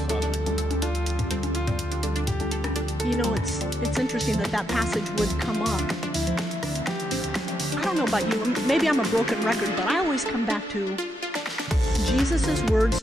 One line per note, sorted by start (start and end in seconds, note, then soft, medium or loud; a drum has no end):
0.00 3.94 D2 medium
0.00 3.93 D3 medium
0.00 3.93 F3 medium
0.00 3.93 C4 medium
0.00 3.93 G4 medium
0.00 3.93 A4 medium
0.09 0.43 G3 medium
0.09 0.13 D4 medium
0.09 0.43 F4 medium
0.09 0.43 A4 medium
0.09 0.73 A4 loud
0.09 closed hi-hat medium
0.22 0.30 D4 loud
0.22 closed hi-hat soft
0.34 closed hi-hat medium
0.46 0.79 G3 medium
0.46 0.79 F4 medium
0.46 0.79 A4 loud
0.46 closed hi-hat soft
0.46 high conga medium
0.58 0.64 A4 medium
0.58 closed hi-hat medium
0.71 closed hi-hat soft
0.71 high conga medium
0.82 0.89 G3 medium
0.82 0.91 D4 loud
0.82 0.89 F4 medium
0.82 1.46 F4 medium
0.82 0.89 A4 medium
0.82 closed hi-hat medium
0.95 closed hi-hat soft
1.06 closed hi-hat medium
1.19 closed hi-hat soft
1.19 mid tom medium
1.19 high conga medium
1.31 1.41 G3 medium
1.31 1.39 C4 loud
1.31 1.41 F4 medium
1.31 1.41 A4 loud
1.31 closed hi-hat medium
1.43 closed hi-hat soft
1.43 high conga medium
1.55 2.18 F4 medium
1.55 closed hi-hat medium
1.67 1.77 G3 medium
1.67 1.73 C4 medium
1.67 1.77 F4 medium
1.67 1.77 D5 medium
1.67 closed hi-hat soft
1.67 mid tom medium
1.79 closed hi-hat medium
1.92 1.99 D4 medium
1.92 closed hi-hat soft
2.03 2.37 G3 medium
2.03 2.07 D4 medium
2.03 2.37 F4 medium
2.03 2.37 A4 loud
2.03 closed hi-hat medium
2.16 2.24 D4 loud
2.16 closed hi-hat soft
2.27 2.91 G4 medium
2.27 closed hi-hat medium
2.27 mid tom medium
2.40 2.73 G3 medium
2.40 2.73 F4 medium
2.40 2.73 A4 loud
2.40 closed hi-hat soft
2.40 high conga medium
2.51 2.57 A4 medium
2.51 closed hi-hat medium
2.64 cross-stick medium
2.64 closed hi-hat soft
2.64 high conga loud
2.76 2.82 G3 medium
2.76 2.84 D4 loud
2.76 2.82 F4 medium
2.76 2.82 A4 medium
2.76 closed hi-hat loud
2.88 closed hi-hat soft
3.00 3.87 A4 medium
3.00 closed hi-hat medium
3.00 swell medium
3.12 closed hi-hat soft
3.12 high conga medium
3.24 3.34 G3 medium
3.24 3.33 C4 loud
3.24 3.34 F4 medium
3.24 3.34 A4 loud
3.24 closed hi-hat medium
3.37 cross-stick medium
3.37 closed hi-hat soft
3.37 mid tom medium
3.37 high conga loud
3.48 closed hi-hat medium
3.61 3.70 G3 medium
3.61 3.66 C4 medium
3.61 3.70 F4 medium
3.61 3.70 D5 medium
3.61 closed hi-hat soft
3.72 closed hi-hat medium
3.85 3.93 D4 medium
3.85 closed hi-hat soft
3.96 9.73 D3 medium
3.96 9.73 F3 loud
3.96 4.30 F3 medium
3.96 9.73 A3 medium
3.96 9.73 C4 medium
3.96 4.00 D4 medium
3.96 4.30 D4 medium
3.96 4.60 A4 loud
3.96 4.30 C5 medium
3.96 7.80 E5 medium
3.96 kick loud
3.96 snare soft
3.96 closed hi-hat medium
3.96 riser medium
4.09 4.17 D4 loud
4.09 closed hi-hat soft
4.21 4.39 D2 medium
4.21 open hi-hat loud
4.33 4.66 F3 medium
4.33 4.66 D4 medium
4.33 4.66 C5 loud
4.33 closed hi-hat soft
4.45 4.51 A4 medium
4.45 kick loud
4.45 snare soft
4.45 closed hi-hat medium
4.58 closed hi-hat soft
4.69 4.88 D2 loud
4.69 4.76 F3 medium
4.69 4.78 D4 loud
4.69 4.76 D4 medium
4.69 5.33 F4 medium
4.69 4.76 C5 medium
4.69 cross-stick medium
4.69 open hi-hat loud
4.82 closed hi-hat soft
4.93 kick loud
4.93 snare medium
4.93 closed hi-hat medium
5.06 closed hi-hat soft
5.18 5.27 A1 loud
5.18 5.28 F3 loud
5.18 5.26 C4 loud
5.18 5.28 D4 medium
5.18 5.28 C5 loud
5.18 open hi-hat loud
5.30 5.48 D2 medium
5.30 closed hi-hat soft
5.42 6.05 F4 medium
5.42 kick loud
5.42 snare medium
5.42 closed hi-hat medium
5.54 5.64 F3 medium
5.54 5.60 C4 medium
5.54 5.64 D4 medium
5.54 5.64 E5 medium
5.54 closed hi-hat soft
5.66 5.84 D2 medium
5.66 open hi-hat loud
5.79 5.86 D4 medium
5.79 closed hi-hat soft
5.90 6.24 F3 medium
5.90 5.94 D4 medium
5.90 6.24 D4 medium
5.90 6.24 C5 loud
5.90 kick loud
5.90 snare medium
5.90 closed hi-hat medium
6.03 6.11 D4 loud
6.03 kick medium
6.03 closed hi-hat soft
6.14 6.33 D2 loud
6.14 6.78 E4 medium
6.14 open hi-hat loud
6.27 6.60 F3 medium
6.27 6.60 D4 medium
6.27 6.60 C5 loud
6.27 closed hi-hat soft
6.39 6.44 A4 medium
6.39 kick loud
6.39 snare medium
6.39 closed hi-hat medium
6.51 closed hi-hat soft
6.63 6.81 D2 loud
6.63 6.69 F3 medium
6.63 6.71 D4 loud
6.63 6.69 D4 medium
6.63 6.69 C5 medium
6.63 cross-stick medium
6.63 open hi-hat loud
6.75 closed hi-hat soft
6.87 7.75 G4 medium
6.87 kick loud
6.87 snare medium
6.87 closed hi-hat medium
7.00 closed hi-hat soft
7.11 7.21 A1 loud
7.11 7.22 F3 loud
7.11 7.20 C4 loud
7.11 7.22 D4 medium
7.11 7.22 C5 loud
7.11 open hi-hat loud
7.24 7.42 D2 medium
7.24 closed hi-hat soft
7.35 kick loud
7.35 snare medium
7.35 closed hi-hat medium
7.48 7.57 F3 medium
7.48 7.53 C4 medium
7.48 7.57 D4 medium
7.48 7.57 E5 medium
7.48 closed hi-hat soft
7.60 7.78 D2 medium
7.60 open hi-hat loud
7.72 7.80 D4 medium
7.72 closed hi-hat soft
7.84 8.18 F3 medium
7.84 7.87 D4 medium
7.84 9.75 D4 medium
7.84 8.18 D4 medium
7.84 8.47 C5 loud
7.84 8.18 C5 loud
7.84 kick loud
7.84 snare medium
7.84 closed hi-hat medium
7.96 8.04 D4 loud
7.96 closed hi-hat soft
8.08 8.26 D2 loud
8.08 snare medium
8.08 open hi-hat loud
8.21 8.54 F3 medium
8.21 8.54 D4 medium
8.21 8.54 C5 loud
8.21 closed hi-hat soft
8.32 8.38 A4 medium
8.32 kick loud
8.32 snare medium
8.32 closed hi-hat medium
8.45 closed hi-hat soft
8.56 8.75 D2 loud
8.56 8.63 F3 medium
8.56 8.65 D4 loud
8.56 8.63 D4 medium
8.56 9.20 A4 medium
8.56 8.63 C5 medium
8.56 snare medium
8.56 open hi-hat loud
8.69 closed hi-hat soft
8.80 kick loud
8.80 snare medium
8.80 closed hi-hat medium
8.93 closed hi-hat soft
9.05 9.14 A1 loud
9.05 9.15 F3 loud
9.05 9.13 C4 loud
9.05 9.15 D4 medium
9.05 9.15 C5 loud
9.05 snare medium
9.05 open hi-hat loud
9.17 9.35 D2 medium
9.17 closed hi-hat soft
9.29 9.77 F4 medium
9.29 kick loud
9.29 snare medium
9.29 closed hi-hat medium
9.42 9.51 F3 medium
9.42 9.47 C4 medium
9.42 9.51 D4 medium
9.42 9.51 E5 medium
9.42 closed hi-hat soft
9.53 9.71 D2 medium
9.53 snare medium
9.53 open hi-hat loud
9.66 9.74 D4 medium
9.66 closed hi-hat soft
9.77 9.81 D4 medium
9.90 9.98 D4 loud
10.26 10.31 A4 medium
10.50 10.58 D4 loud
10.98 11.04 F4 loud
11.22 11.28 F4 medium
11.35 11.40 D4 loud
11.35 snare medium
11.47 snare medium
11.59 11.62 D4 loud
11.59 snare medium
11.71 12.99 D3 medium
11.71 12.05 F3 medium
11.71 12.99 F3 loud
11.71 12.99 A3 medium
11.71 12.99 C4 medium
11.71 11.77 D4 medium
11.71 12.05 D4 medium
11.71 12.34 A4 loud
11.71 12.05 C5 loud
11.71 12.99 E5 medium
11.71 kick loud
11.71 closed hi-hat medium
11.71 crash loud
11.71 impact medium
11.84 closed hi-hat soft
11.95 12.13 D2 loud
11.95 open hi-hat loud
12.08 12.41 F3 loud
12.08 12.41 D4 medium
12.08 12.41 C5 loud
12.08 closed hi-hat soft
12.19 12.23 D4 medium
12.19 kick loud
12.19 clap loud
12.19 closed hi-hat medium
12.32 closed hi-hat soft
12.43 12.62 D2 loud
12.43 12.50 F3 medium
12.43 12.47 C4 medium
12.43 12.50 D4 medium
12.43 12.99 F4 medium
12.43 12.50 C5 medium
12.43 cross-stick medium
12.43 open hi-hat loud
12.56 12.64 F4 medium
12.56 closed hi-hat soft
12.68 12.73 C4 medium
12.68 kick loud
12.68 closed hi-hat medium
12.81 closed hi-hat soft
12.92 12.99 A1 loud
12.92 12.99 F3 medium
12.92 12.99 D4 medium
12.92 12.95 D4 medium
12.92 12.99 C5 loud
12.92 open hi-hat loud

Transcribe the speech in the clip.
Sodom and Gomorrah? You know, it's, it's interesting that that passage would come up. I don't know about you, maybe I'm a broken record, but I always come back to Jesus' words